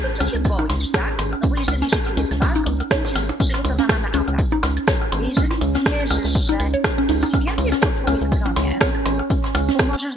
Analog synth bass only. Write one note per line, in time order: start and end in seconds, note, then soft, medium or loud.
0.20 0.29 C#2 loud
0.34 0.48 C#2 medium
0.70 0.86 C#2 medium
1.19 1.35 G#1 medium
1.68 1.84 C#2 loud
2.17 2.25 C#2 loud
2.31 2.44 C#2 medium
2.66 2.82 C#2 medium
3.15 3.31 G#1 medium
3.65 3.81 C#2 loud
4.14 4.22 C#2 loud
4.28 4.41 C#2 medium
4.63 4.79 C#2 medium
5.12 5.28 G#1 medium
5.61 5.77 C#2 loud
6.11 6.19 C#2 loud
6.24 6.38 C#2 medium
6.60 6.76 C#2 medium
7.09 7.25 C#2 medium
7.58 7.74 C#2 loud
8.07 8.16 C#2 loud
8.21 8.35 C#2 medium
8.56 8.72 C#2 medium
9.06 9.22 G#1 medium
9.55 9.71 C#2 loud